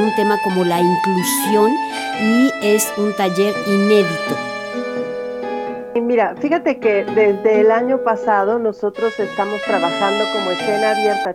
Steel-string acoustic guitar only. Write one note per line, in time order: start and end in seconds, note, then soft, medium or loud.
0.04 0.69 A2 medium
0.75 1.40 E3 medium
1.20 2.82 C#4 medium
1.44 2.09 E3 medium
1.44 2.59 A4 medium
1.90 4.72 E4 medium
2.14 2.80 E3 medium
2.60 2.82 A4 medium
2.85 3.51 E2 medium
3.55 4.20 E3 medium
4.01 6.81 G#3 medium
4.26 4.91 B2 medium
4.26 5.41 G#4 medium
4.72 7.53 B3 medium
4.96 5.61 E3 medium
5.42 5.64 G#4 medium
5.67 6.32 E2 medium
6.37 7.02 E3 medium
6.82 8.48 G#3 medium
7.07 7.72 B2 medium
7.07 8.21 G#4 medium
7.54 8.49 B3 medium
7.79 8.43 E3 medium
8.23 8.45 G#4 medium
8.48 9.13 A2 medium
9.20 9.84 E3 medium
9.66 11.25 C#4 medium
9.89 10.54 E3 medium
9.89 11.05 A4 medium
10.35 11.25 E4 medium
10.60 11.25 E3 medium
11.06 11.25 A4 medium